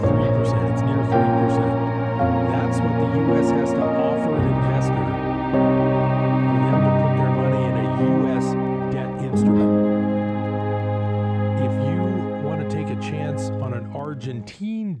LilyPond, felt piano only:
<<
  \new Staff \with { instrumentName = "Felt piano" } { \time 4/4 \key aes \major \tempo 4 = 49 des''4 g''4 f''4. ees''8~ | ees''4 des''4 ees''8 c''4. | <aes, aes ees' aes' c'' ees''>1 | }
  \new Staff \with { instrumentName = "Felt piano" } { \time 4/4 \key aes \major bes,,4 <bes f' des''>4 f,4 <bes f' des''>4 | c,4 <c g ees''>4 g,4 <g c' c''>4 | r1 | }
>>